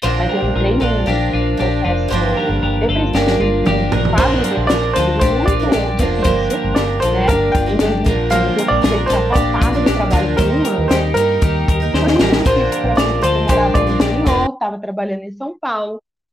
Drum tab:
CC |----------------|----------------|x---------------|----------------|
HH |----------------|----------------|--x-x-x-x-x-x-x-|x-x-x-x-x-x-x-x-|
SD |----------------|--------oo------|----o-o-----o---|----o-------o---|
T2 |----------------|------------o---|----------------|----------------|
FT |----------------|--------------oo|----------------|----------------|
BD |----------------|----------------|o-------o-o---o-|o-------o-o---o-|

CC |----------------|----------------|----------------|
HH |x-x-x-x-x-x-x-x-|x-x-x-x-x-x-----|x-x-x-x-x-x-x-x-|
SD |----o-o-----o---|----o-------oooo|----o-------o---|
T2 |----------------|----------------|----------------|
FT |----------------|----------------|----------------|
BD |--------o-o---o-|o-------o-o-----|o-------o-o---o-|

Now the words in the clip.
mas eu entrei num, num processo depressivo, num quadro depressivo muito difícil, né? Uhum. Em 2015 eu precisei ficar afastada do trabalho por um ano, foi muito difícil para mim, porque eu morava no interior, estava trabalhando em São Paulo.